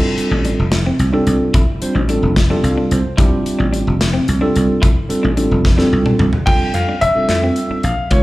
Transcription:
Already playing: G3 C4 D4 F4 A4
0.18 muted slap bass stroke, closed hi-hat
0.31 A1 D4
0.45 D4, closed hi-hat
0.59 F1
0.72 snare, closed hi-hat
0.86 C4
0.99 C2, closed hi-hat
1.12 G3 C4 D4 F4 A4
1.27 C2, closed hi-hat
1.54 F1 E4, kick, closed hi-hat
1.81 G3 C4 D4 F4 C5, muted slap bass stroke, closed hi-hat
1.95 A1 D4
2.09 G3 C4 D4 F4 A4, closed hi-hat
2.23 F1
2.36 kick, snare, closed hi-hat
2.50 G3 C4 D4 F4 A4
2.63 C2 F5, closed hi-hat
2.77 D4
2.91 C2 C5, closed hi-hat
3.05 muted slap bass stroke
3.17 F1 G3 C4 D4 E4 F4 G4, kick, closed hi-hat
3.46 muted slap bass stroke, closed hi-hat
3.59 A1 D4
3.73 D4, closed hi-hat
3.87 F1
4.01 snare, closed hi-hat
4.13 C4
4.28 C2, closed hi-hat
4.41 G3 C4 D4 F4 A4
4.55 C2, closed hi-hat
4.70 muted slap bass stroke
4.82 F1 E4, kick, closed hi-hat
5.09 G3 C4 D4 F4 A4, muted slap bass stroke, closed hi-hat
5.23 A1 D4
5.37 G3 C4 D4 F4 A4, closed hi-hat
5.51 F1
5.65 kick, snare
5.77 G3 C4 D4 F4 A4, snare
5.93 C2
6.06 D4, mid tom
6.19 C2, mid tom
6.33 muted slap bass stroke, floor tom
6.46 F1 G3 C4 D4 F4 A4 G5, kick, crash
6.74 F2 F5, closed hi-hat
6.89 D4
7.01 F1 D4 E5, closed hi-hat
7.15 G3 C4 D4 F4 A4, muted slap bass stroke
7.29 F2, snare, closed hi-hat
7.43 C4
7.56 closed hi-hat
7.70 D4, muted slap bass stroke
7.83 A#1 F5, closed hi-hat
8.11 C#2 G#3 B3 D#4 F4 A#4 C#5, kick, closed hi-hat

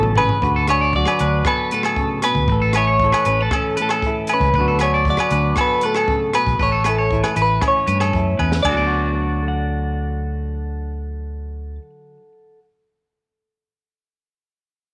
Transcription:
Already playing: A1 A2 B2 E3 C#4 A4
0.03 mid tom
0.15 C#3 B4, floor tom, low agogo
0.29 floor tom
0.42 D2 D3 F#4, muted clean electric guitar stroke, kick
0.56 A4
0.67 D4 B4 C#5, cross-stick, closed hi-hat, low agogo
0.81 D5
0.93 F#3 F#4 D5, kick
1.06 B4, cross-stick, low agogo
1.19 D2 D4 B4, closed hi-hat
1.45 B3 A4 B4, kick, cross-stick, low agogo
1.71 A2 A4 B4, closed hi-hat
1.83 A4, cross-stick, low agogo
1.96 C#3, kick
2.22 B2 B4, cross-stick, closed hi-hat, low agogo
2.35 D2, kick
2.47 A1, muted clean electric guitar stroke, kick
2.51 A2 A4
2.62 A4
2.73 B4 C#5, cross-stick, closed hi-hat, low agogo
2.77 E4
2.87 C#5
3.00 E3, kick
3.04 A4
3.12 B4, cross-stick, low agogo
3.25 A1 C#4 B4, closed hi-hat
3.40 E4 A4
3.51 A4, kick, cross-stick, low agogo
3.55 C#4
3.77 A2 B4, closed hi-hat
3.82 A4
3.89 A4, cross-stick, low agogo
4.02 kick
4.07 E4
4.27 B4, closed hi-hat, low agogo
4.34 C#4 B4
4.40 C#2, kick
4.53 D2 B4, kick
4.58 D3 F#3 B3 D4 F#4
4.68 A4
4.79 D4 B4 C#5, cross-stick, closed hi-hat, low agogo
4.94 D5
5.05 kick
5.09 F#3 F#4 D5
5.17 B4, cross-stick, low agogo
5.30 D2 B4, closed hi-hat
5.35 D4
5.56 A4, kick, cross-stick, low agogo
5.60 B3 B4
5.81 A2 B4, closed hi-hat
5.85 A4
5.95 A4, cross-stick, low agogo
6.08 C#3, kick
6.33 B2 B4, cross-stick, closed hi-hat, low agogo
6.47 B1, kick
6.59 A1 A2 A4 B4 C#5, kick
6.72 A4
6.84 E4 B4, cross-stick, closed hi-hat, low agogo
6.89 A4
6.98 C#5
7.11 E3 E4, kick
7.24 B4, cross-stick, low agogo
7.36 A1 E4 B4, closed hi-hat
7.42 B4
7.61 C#4, muted clean electric guitar stroke, kick, cross-stick, low agogo
7.68 C#5
7.87 G2 A2 B4, closed hi-hat
8.00 A4, cross-stick, low agogo
8.13 F#2 E4, kick
8.39 E2 C#4 B4, kick, low agogo
8.52 snare
8.63 D2 D4 D5, kick, crash, low agogo
8.67 D3 F#4
8.72 F#3 A4
8.76 B3 D5
8.82 D4
8.87 F#4
9.42 A4
9.48 F#5

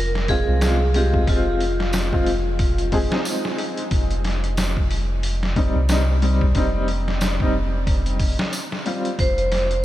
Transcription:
Already playing: F1 A#4
0.15 snare
0.28 G#3 C4 F4 G#4, kick, open hi-hat
0.48 C2
0.61 G#3 C4 F4, snare, open hi-hat, tambourine
0.94 G#3 C4 F4 G4, open hi-hat
1.14 kick
1.27 F1 G#3 C4 F4, kick, open hi-hat
1.61 open hi-hat
1.80 snare
1.93 snare, open hi-hat, tambourine
2.13 G#3 C4 F4, kick
2.26 open hi-hat
2.59 kick, open hi-hat
2.78 closed hi-hat
2.92 G#3 C4 G#4, kick, open hi-hat
3.11 G#3 C4 D#4, snare
3.25 open hi-hat, tambourine
3.45 snare
3.58 open hi-hat
3.77 closed hi-hat
3.91 F1, kick, open hi-hat
4.11 closed hi-hat
4.24 snare, open hi-hat
4.44 closed hi-hat
4.57 snare, open hi-hat, tambourine
4.77 kick
4.91 open hi-hat
5.23 open hi-hat
5.43 snare
5.56 G3 C4 D#4, kick, open hi-hat
5.76 C2
5.89 G3 C4 D#4, snare, open hi-hat, tambourine
6.22 G3 C4 D#4, open hi-hat
6.41 kick
6.55 F1 G3 C4 D#4, kick, open hi-hat
6.88 open hi-hat
7.08 snare
7.21 snare, open hi-hat, tambourine
7.40 G3 C4 D#4, kick
7.87 kick, open hi-hat
8.06 closed hi-hat
8.19 kick, open hi-hat
8.39 snare
8.53 open hi-hat, tambourine
8.72 snare
8.86 G3 C4 F4, open hi-hat
9.05 closed hi-hat
9.19 F1 C5, kick, open hi-hat
9.38 closed hi-hat
9.52 snare, open hi-hat
9.71 closed hi-hat

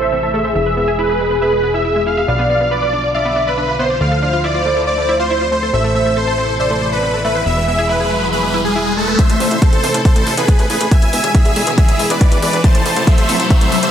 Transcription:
Already playing: A1 C3 E3 A3 E4 A4 C5
0.02 C5 E5
0.12 C4
0.23 A4
0.34 A3 G#4 E5
0.45 C5
0.55 E1 B2 G#3 G#4 E5
0.66 B4
0.77 B3 E5
0.88 G#4
0.99 E4 B4
1.09 G#4
1.20 G#3
1.31 B4
1.42 B4 E5
1.53 G#3
1.63 B3
1.74 E4 E5
1.85 E4
1.96 G#3
2.07 E4 F5
2.17 E5
2.28 B1 D3 F3 B3 D4 F4 D5 F5
2.39 B3
2.50 B3 F5
2.61 B3
2.71 B4 D5
2.82 B4
2.93 D4
3.04 D5
3.14 D5 E5 F5
3.25 B3
3.36 B3
3.47 B4 D5
3.58 D4
3.69 B4
3.79 B3 C5
3.90 D5
4.01 D2 A3 E4 D5 F5
4.12 A4
4.22 D4 F5
4.33 F4
4.44 E4 D5
4.55 F4
4.66 A3
4.76 A4
4.87 D5
4.98 A3
5.09 E4
5.19 F4 C5
5.30 E4
5.41 F4
5.52 A3 C5
5.63 A4
5.73 A1 C3 E3 A3 E4 A4 C5 E5, riser
5.84 A3
5.95 A3 E5
6.06 A3
6.17 A4 C5
6.27 A4
6.38 C4
6.49 C5
6.60 C5 D5 E5
6.71 A3
6.81 A3
6.92 B4 C5
7.03 C4
7.14 A4
7.25 A3 B4 E5
7.35 C5
7.46 E1 B2 G#3 G#4 E5
7.57 B4
7.68 B3 E5
7.79 G#4
7.89 E4 B4
8.00 G#4
8.11 G#3
8.22 B4
8.32 B4 E5
8.43 G#3
8.54 E4
8.65 G#4
8.76 E4
8.86 G#4
8.97 G#3 A4
9.08 B4
9.19 C3 E3 A3 E4 A4 C5 E5, kick, closed hi-hat, riser
9.30 A1 A3, closed hi-hat
9.40 A1 A3 C5 E5, open hi-hat
9.51 A1 A3, closed hi-hat
9.62 A4 C5, kick, closed hi-hat
9.73 A1 A4, closed hi-hat
9.83 E1 C4, open hi-hat
9.94 A1 C5, closed hi-hat
10.05 A4 C5 E5, kick, closed hi-hat
10.16 A1 A3, closed hi-hat
10.27 A1 A3, open hi-hat
10.37 A1 G#4 B4 C5, closed hi-hat
10.48 C4, kick, closed hi-hat
10.59 A1 A4, closed hi-hat
10.70 A1 A3 G#4 B4, open hi-hat
10.81 A1 C5, closed hi-hat
10.91 B2 G#3 E4 G#4 E5 G#5, kick, closed hi-hat
11.02 E1 B4, closed hi-hat
11.13 E1 B3 E5 G#5, open hi-hat
11.24 E1 G#4, closed hi-hat
11.35 E4 G#4 E5, kick, closed hi-hat
11.45 E1 G#4, closed hi-hat
11.56 D1 G#3, open hi-hat
11.67 E1 B4, closed hi-hat
11.78 G#4 E5, kick, closed hi-hat
11.89 E1 G#3, closed hi-hat
11.99 E1 E4, open hi-hat
12.10 E1 G#4 B4 D5, closed hi-hat
12.21 E4, kick, closed hi-hat
12.32 E1 G#4, closed hi-hat
12.42 E1 G#3 B4 D5, open hi-hat
12.53 E1 B4, closed hi-hat
12.64 C3 A3 A4 C5 A5, kick, closed hi-hat
12.75 A1 A3, closed hi-hat
12.86 A1 A3 C5 A5, open hi-hat
12.96 A1 A3, closed hi-hat
13.07 A4 C5 E5, kick, closed hi-hat
13.18 A1 A4, closed hi-hat
13.29 E1 C4, open hi-hat
13.40 A1 C5, closed hi-hat
13.50 C5 E5, kick, closed hi-hat
13.61 A1 A3, closed hi-hat
13.72 A1 A3, open hi-hat
13.83 A1 C5 E5, closed hi-hat

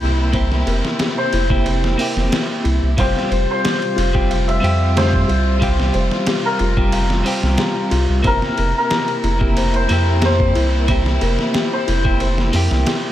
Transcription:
Already playing: C3 A#3 C4 E4 G4 A#4 C5
0.00 C2 E4, ride
0.33 A#3 C4 E4 G4 C5, kick, ride
0.52 snare
0.67 F1 A#4, ride
0.85 snare
0.99 G4, snare, ride
1.18 C5
1.33 F1 E4, ride
1.50 A#3 C4 E4 G4, kick
1.65 C5, ride
1.84 snare
1.98 A#3 C4 E4 G4 A#4, open hi-hat
2.17 F1, snare
2.31 G4, snare, ride
2.64 C2 E4, ride
2.83 C2
2.97 F1 C3 G3 C4 F4 G4 C5 F5, kick, ride
3.16 snare
3.30 F1 C5, ride
3.51 C5
3.64 G4, snare, ride
3.82 ride
3.96 F1 F4, ride
4.13 G3 C4 F4 G4, kick
4.30 F5, ride
4.48 E5, ride
4.60 F2 G3 C4 F4 G4 C5
4.64 ride
4.95 G4 C5, snare, ride
5.14 kick
5.28 C2 F4, ride
5.60 G3 C4 F4 G4 F5, kick, ride
5.80 snare
5.94 F1 C5, ride
6.11 snare
6.27 G4, snare, ride
6.46 A#4
6.59 F1 F4, ride
6.77 G3 C4 F4 G4, kick
6.92 F5, ride
7.10 snare
7.24 G3 C4 F4 G4 C5, open hi-hat
7.43 C2, snare
7.58 G4, snare, ride
7.91 C2 F4, ride
8.09 C2
8.23 F1 A#3 C4 E4 G4 C5, kick, ride
8.27 A#4
8.42 snare
8.58 F1 A#4, ride
8.78 A#4
8.90 G4, snare, ride
9.08 ride
9.24 F1 E4, ride
9.39 A#3 C4 E4 G4, kick
9.57 C5, ride
9.74 C5, ride
9.89 F2 A#3 C4 E4 G4 A#4, ride
10.22 G4 C5, snare, ride
10.40 kick
10.55 C2 E4, ride
10.88 A#3 C4 E4 G4 C5, kick, ride
11.06 snare
11.21 F1 A#4, ride
11.39 snare
11.54 G4, snare, ride
11.73 C5
11.87 F1 E4, ride
12.04 A#3 C4 E4 G4, kick
12.20 C5, ride
12.38 snare
12.53 F2 A#3 C4 E4 G4 A#4, open hi-hat
12.71 C2, snare
12.86 G4, snare, ride

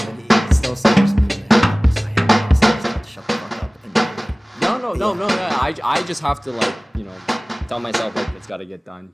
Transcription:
0.30 snare
0.51 kick
0.63 hi-hat pedal
0.85 snare
0.97 high tom
1.18 kick
1.30 hi-hat pedal
1.51 snare
1.63 floor tom
1.84 kick
1.96 hi-hat pedal
2.17 floor tom
2.29 snare
2.51 kick
2.62 snare, hi-hat pedal
2.84 snare
2.96 brush sweep, kick
3.29 snare, hi-hat pedal
3.51 snare
3.62 brush sweep, kick
3.95 snare, hi-hat pedal
4.17 snare
4.29 brush sweep, kick
4.62 snare, hi-hat pedal
4.95 brush sweep, kick
5.28 snare, hi-hat pedal
5.50 snare
5.62 brush sweep, kick
5.95 snare, hi-hat pedal
6.28 brush sweep, kick
6.61 snare, hi-hat pedal
6.94 brush sweep, kick
7.28 snare, hi-hat pedal
7.49 snare
7.61 brush sweep, kick
7.94 snare, hi-hat pedal
8.16 snare
8.27 brush sweep, kick

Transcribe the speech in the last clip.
Like it, still scares me when I have that voice in my head, but honestly, I just tell it to shut the fuck up and do it. No, no, no, Yeah. no, no. I, I just have to like, you know, tell myself like it's got to get done.